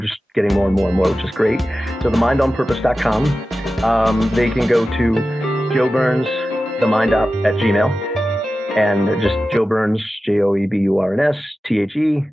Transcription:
0.49 sub bass D2, clean electric guitar D3 C4 F4 A4, kick, closed hi-hat
0.77 tonewheel organ F3 C4 E4, closed hi-hat
1.04 clean electric guitar D3 C4 F4 A4, snare, closed hi-hat
1.32 tonewheel organ F3 C4 E4, closed hi-hat
1.46 sub bass D2, clean electric guitar C4 F4 A4
1.59 sub bass D2, kick, closed hi-hat
1.86 clean electric guitar D3 C4 F4 A4, closed hi-hat
2.01 sub bass D2, kick
2.13 clean electric guitar D3 C4 F4 A4, snare, closed hi-hat
2.28 tonewheel organ F3 C4 E4
2.41 closed hi-hat
2.68 sub bass A1, clean electric guitar A3 C#4 G4 A#4, kick, snare
2.95 tonewheel organ G3 A#3 C#4, snare
3.11 snare
3.22 clean electric guitar A3 C#4 G4 A#4, snare
3.50 sub bass G1, tonewheel organ G3 A#3 C#4 A#5, snare
3.64 clean electric guitar C#4 G4 A#4, snare
3.77 sub bass A1, tonewheel organ G5, kick, snare
4.04 clean electric guitar A3 C#4 G4 A#4, tonewheel organ E5, snare
4.20 snare
4.32 clean electric guitar A3 C#4 G4 A#4, tonewheel organ E5, snare
4.46 tonewheel organ G3 A#3 C#4
4.59 tonewheel organ C#5, snare
4.75 snare
4.86 sub bass D2, clean electric guitar D3 C4 F4 A4
5.13 sub bass D3, tonewheel organ F3 C4 E4, lead electric guitar A4
5.41 clean electric guitar D3 C4 F4 A4, lead electric guitar G4
5.70 lead electric guitar A4
5.82 clean electric guitar C4 F4 A4
5.96 sub bass D3, tonewheel organ F3 C4 E4
6.26 lead electric guitar C5
6.50 clean electric guitar D3 C4 F4 A4
6.65 tonewheel organ F3 C4 E4
6.77 clean electric guitar D3 C4 F4 A4
6.82 lead electric guitar C5
7.05 sub bass G1, clean electric guitar G3 D4 F4 A#4, lead electric guitar G4
7.33 sub bass G2, tonewheel organ G3 A#3 F4
7.60 clean electric guitar G3 D4 F4 A#4, lead electric guitar A#4
8.01 clean electric guitar D4 F4 A#4
8.14 sub bass G2, tonewheel organ A3 A#3 F4, lead electric guitar D5
8.44 lead electric guitar C5
8.69 clean electric guitar G3 D4 F4 A#4, lead electric guitar A#4
8.84 tonewheel organ G3 A#3 F4
8.96 clean electric guitar G3 D4 F4 A#4
9.24 sub bass D2, clean electric guitar D3 C4 F4 A4, lead electric guitar C5
9.52 sub bass D3, tonewheel organ C4 E4 F4, lead electric guitar D5

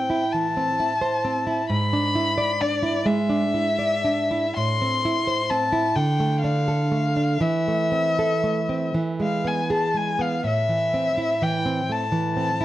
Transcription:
Already playing: nylon-string guitar A2 C4, violin G5
0.10 nylon-string guitar E4
0.32 nylon-string guitar E3, violin A5
0.57 nylon-string guitar C4
0.80 nylon-string guitar E4
1.01 nylon-string guitar C5
1.25 nylon-string guitar C4
1.47 nylon-string guitar E4
1.70 nylon-string guitar G#2, violin B5
1.93 nylon-string guitar D4
2.15 nylon-string guitar E4
2.38 nylon-string guitar D5
2.61 nylon-string guitar D4, violin D5
2.83 nylon-string guitar E4
3.06 nylon-string guitar G#3, violin E5
3.30 nylon-string guitar D4
3.54 nylon-string guitar E4
3.79 nylon-string guitar D5
4.04 nylon-string guitar D4
4.31 nylon-string guitar E4
4.57 nylon-string guitar A2, violin C6
4.82 nylon-string guitar C4
5.05 nylon-string guitar E4
5.27 nylon-string guitar C5
5.50 nylon-string guitar C4, violin A5
5.72 nylon-string guitar E4
5.96 nylon-string guitar D3, violin G5
6.20 nylon-string guitar A3
6.42 nylon-string guitar D4, violin F5
6.68 nylon-string guitar A4
6.92 nylon-string guitar A3
7.17 nylon-string guitar D4
7.41 nylon-string guitar E3, violin E5
7.68 nylon-string guitar A3
7.92 nylon-string guitar C4
8.19 nylon-string guitar A4
8.44 nylon-string guitar A3
8.69 nylon-string guitar C4
8.94 nylon-string guitar E3
9.20 nylon-string guitar G#3, violin F5
9.45 nylon-string guitar B3, violin G#5
9.70 nylon-string guitar G#4, violin A5
9.94 nylon-string guitar G#3, violin G#5
10.19 nylon-string guitar B3, violin F5
10.44 nylon-string guitar A2, violin E5
10.69 nylon-string guitar E3
10.94 nylon-string guitar C4
11.18 nylon-string guitar E4
11.42 nylon-string guitar E3, violin G5
11.66 nylon-string guitar C4
11.90 nylon-string guitar A3, violin A5
12.12 nylon-string guitar E3
12.37 nylon-string guitar C4
12.61 nylon-string guitar E4

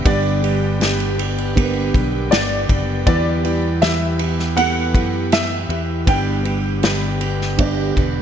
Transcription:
Already playing: analog synth pad D3 B3 G4, felt piano B3 D4 G4 D5
0.05 fingered electric bass G1, felt piano G2 B3 D4 G4 B4, steel-string acoustic guitar G3 D4 G4 B4, grand piano D5, kick, ride
0.43 steel-string acoustic guitar G3 D4 G4 B4, ride
0.80 steel-string acoustic guitar G3 D4 G4 B4, snare, ride
1.00 ride
1.18 steel-string acoustic guitar D4 G4 B4, ride
1.38 ride
1.56 steel-string acoustic guitar G3 D4 G4 B4, felt piano B3 D4 G4 A#4, kick, ride
1.64 felt piano B4
1.94 fingered electric bass B1, steel-string acoustic guitar D4 G4 B4, kick, ride
2.31 fingered electric bass G1, grand piano D5, snare, ride
2.69 fingered electric bass F#1, steel-string acoustic guitar D4 G4 B4, kick, ride
3.06 fingered electric bass E2, analog synth pad E3, steel-string acoustic guitar E3 G3 E4 G4 B4, felt piano E3 B3 E4 G4 B4, grand piano D5, kick, ride
3.44 steel-string acoustic guitar E3 G3 E4 G4 B4, ride
3.82 steel-string acoustic guitar E3 G3 E4 G4 B4, grand piano E5, snare, ride
4.19 steel-string acoustic guitar E4 G4 B4, ride
4.39 snare
4.56 steel-string acoustic guitar G3 E4 G4 B4, felt piano B3 E4 G4 A4, grand piano F#5, ride
4.94 fingered electric bass F#2, steel-string acoustic guitar E4 G4 B4, kick, ride
5.32 grand piano E5, snare, ride
5.69 fingered electric bass E2, steel-string acoustic guitar E4 G4 B4, ride
6.06 fingered electric bass G1, felt piano G2 B3 D4 G4 B4, analog synth pad D3 G4, steel-string acoustic guitar G3 D4 G4 B4, grand piano G5, kick, ride
6.45 steel-string acoustic guitar G3 D4 G4 B4, ride
6.82 steel-string acoustic guitar G3 D4 G4 B4, snare, ride
7.20 steel-string acoustic guitar D4 G4 B4, ride
7.41 snare
7.57 steel-string acoustic guitar G3 D4 G4 B4, felt piano B3 D4 G4 D5, kick, ride
7.96 fingered electric bass E1, steel-string acoustic guitar D4 G4 B4, kick, ride

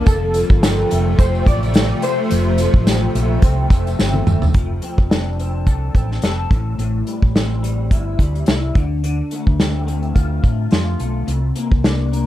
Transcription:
Already playing: clean electric guitar F3 A#3 D4
0.06 fingered electric bass F1, ambient pad C3 F3 A3 F4 A4, synth keys A4, kick, closed hi-hat, tambourine
0.34 clean electric guitar F3, closed hi-hat, tambourine
0.50 fingered electric bass G1, kick
0.63 clean electric guitar C4, snare, closed hi-hat, tambourine
0.91 fingered electric bass F1, clean electric guitar A3, closed hi-hat, tambourine
1.19 fingered electric bass F1, clean electric guitar C4, synth keys C5, kick, closed hi-hat, tambourine
1.35 tambourine
1.46 fingered electric bass A1, clean electric guitar A3, synth keys D5, kick, closed hi-hat, tambourine
1.63 closed hi-hat, tambourine
1.74 clean electric guitar C4, snare, closed hi-hat, tambourine
2.02 clean electric guitar A3, synth keys C5, closed hi-hat, tambourine
2.30 fingered electric bass F1, clean electric guitar F2, closed hi-hat, tambourine
2.58 clean electric guitar F3, closed hi-hat, tambourine
2.74 fingered electric bass A1, kick
2.87 clean electric guitar C4, snare, closed hi-hat, tambourine
3.15 fingered electric bass A#1, clean electric guitar A3, closed hi-hat, tambourine
3.42 fingered electric bass C2, clean electric guitar C4, kick, closed hi-hat, tambourine
3.70 fingered electric bass F1, clean electric guitar A3, kick, closed hi-hat, tambourine
3.87 closed hi-hat, tambourine
3.99 fingered electric bass G1, clean electric guitar C4, snare, tambourine
4.14 high tom
4.27 fingered electric bass E1, clean electric guitar A3, mid tom, tambourine
4.42 floor tom, tambourine
4.54 fingered electric bass F1, clean electric guitar F3, kick, closed hi-hat
4.82 clean electric guitar C4, closed hi-hat
4.98 fingered electric bass F1, kick
5.10 clean electric guitar D4, snare, closed hi-hat
5.39 clean electric guitar C4, closed hi-hat
5.67 fingered electric bass C2, clean electric guitar A4, kick, closed hi-hat
5.95 fingered electric bass A1, clean electric guitar C4, kick, closed hi-hat
6.12 snare
6.22 fingered electric bass F1, clean electric guitar A4, snare, closed hi-hat
6.51 fingered electric bass A1, clean electric guitar A2, kick, closed hi-hat
6.78 fingered electric bass A1, clean electric guitar A2, closed hi-hat
7.07 clean electric guitar G3, closed hi-hat
7.22 fingered electric bass A1, kick
7.35 clean electric guitar C4, snare, closed hi-hat
7.63 clean electric guitar G3, closed hi-hat
7.91 fingered electric bass G1, clean electric guitar E4, kick, closed hi-hat
8.19 fingered electric bass D2, clean electric guitar G3, kick, closed hi-hat
8.35 closed hi-hat
8.46 fingered electric bass C2, clean electric guitar E4, snare, closed hi-hat
8.75 fingered electric bass D2, clean electric guitar D3, kick, closed hi-hat
9.04 clean electric guitar D3, closed hi-hat
9.31 clean electric guitar A3, closed hi-hat
9.47 fingered electric bass D2, kick
9.60 clean electric guitar C4, snare, closed hi-hat
9.87 clean electric guitar A3, closed hi-hat
10.03 closed hi-hat
10.15 fingered electric bass D2, clean electric guitar F4, kick, closed hi-hat
10.43 fingered electric bass A2, clean electric guitar A3, kick, closed hi-hat
10.71 fingered electric bass F2, clean electric guitar F4, snare, closed hi-hat
11.00 fingered electric bass B1, clean electric guitar A3, closed hi-hat
11.27 fingered electric bass C2, clean electric guitar C3, closed hi-hat
11.55 clean electric guitar A#3, closed hi-hat
11.72 fingered electric bass C2, kick
11.84 clean electric guitar D4, snare, closed hi-hat
12.12 clean electric guitar A#3, closed hi-hat

